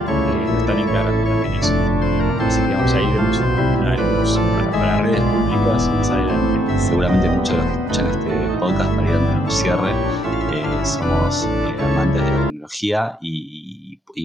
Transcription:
0.08 C#2 C#3 A3 E4 C#5
0.47 A#1 A#2 E5
0.67 D5
0.87 A1 A2 C#5
1.06 A4
1.25 C#5
1.44 G1 G2 E5
1.62 F1 F2 A3 D4 D5
2.01 C5
2.20 A#4
2.39 A1 A2 C4 A4 C5
2.79 B1 B2 G4
2.98 C2 C3
3.18 A1 A2 A3 F4
3.37 B1 B2
3.57 C2 C3 G3 E4
3.77 B1 B2
3.97 A1 A2 F3 B4 D5
4.17 E3
4.35 F3 A4
4.54 G3
4.73 G#1 G#2 G#3 G#4 E5
5.13 B1 B2 F4 D5
5.32 A1 A2
5.52 G#1 G#2 B3 E4
5.71 E1 E2
5.91 G#1 G#2
6.10 B1 B2 D4
6.29 A1 A2 A3 C4 C5
6.68 G1 G2 E5
6.88 F1 F2
7.07 D#1 D#2 F#3 B3 D#5
7.28 G3
7.48 E1 E2 A3 C5
7.68 B3
7.89 F#1 F#2 A3 D#4 B4
8.09 E4
8.29 A1 A2 F#4 A4
8.49 D#4
8.68 G1 G2 G3 E4 E5
8.88 A3
9.07 B3 D5
9.28 C4
9.47 A1 A2 C#4 A4 C#5
9.66 D4
9.85 A#1 A#2 E4 G4
10.05 D4
10.24 A1 A2 C#4 F4 E5
10.32 F5
10.40 E5
10.48 F5
10.55 E5
10.63 G1 G2 D4 E4 F5
10.72 E5
10.82 C#4
11.02 F1 F2 D4 B4 D5
11.41 A1 A2 A4
11.79 C#2 C#3 E4 A4 C#5
12.18 G4 A#4
12.37 F4

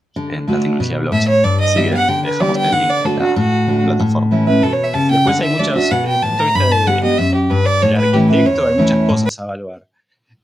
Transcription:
0.16 D3
0.47 D3 A3 D4 F#4
0.80 B2
1.12 A2 E5
1.28 C#5
1.44 G2 D5
1.60 D#5
1.76 D3 G3 B3 G4 E5
1.92 B3 G4 F#5
2.08 D3 G5
2.25 B4
2.40 D3 G3 B3 G4 D5
2.57 G5
2.72 D3 F#5
2.90 D5
3.04 D3 A3 D4 F#4 A4
3.20 D4 F#4
3.36 A2 F#4
3.67 D3 A3 D4 F#4
3.84 D4 F#4
4.00 A2
4.31 E3 A3 C#4 E4
4.47 C#4 E4 B4
4.63 B2 A4
4.73 C#5
4.84 E5
4.94 C#3 A5
5.11 G5
5.27 D3 F#5
5.42 E5
5.59 D3 A3 D4 F#4 D5
5.75 D4 F#4 E5
5.91 B2 F#5
6.07 G5
6.23 A2 A5
6.39 A#5
6.55 G2 B5
6.72 A5
6.86 D3 G3 B3 G4 F#5
7.03 B3 G4 D#5
7.18 F#2 E5
7.35 G4
7.50 G2 B4
7.65 D5
7.82 A2 C#5
7.97 B4
8.13 E3 A3 C#4 E4 G4
8.30 C#4 E4 B4
8.46 E2 C#5
8.78 E3 A3 C#4 E4
9.09 A2

